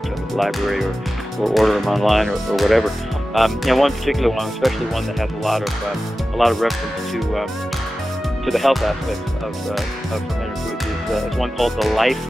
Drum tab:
CC |----------------|x---------------|----------------|----------------|
HH |xxxxxxxxxxxxxxxx|x-oxx-oxx-oxxxox|x-oxx-oxx-oxxxox|x-oxx-oxx-oxxxox|
CP |----x---x---x---|----x-------x---|----x-------x---|----x-------x---|
T1 |-o-o----------o-|-----o----------|-----o---o----o-|-----o----------|
T2 |---------------o|----------------|----------------|----------------|
BD |o---o-o-o---o---|o---o---o---o---|o---o-o-o---o---|o---o---o---o---|

CC |----------------|----------------|
HH |x-oxx-oxx-oxxxox|x-oxx-oxx-oxxxox|
CP |----x-------x---|----x-------x---|
T1 |-----o---o----o-|-----o----------|
T2 |----------------|----------------|
BD |o---o-o-o---o---|o---o---o---o---|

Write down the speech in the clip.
to them at the library or or order them online or, or whatever. Um, you know, one particular one, especially one that has a lot of uh, a lot of reference to uh, to the health aspects of uh, of fermented foods is uh, is one called the Life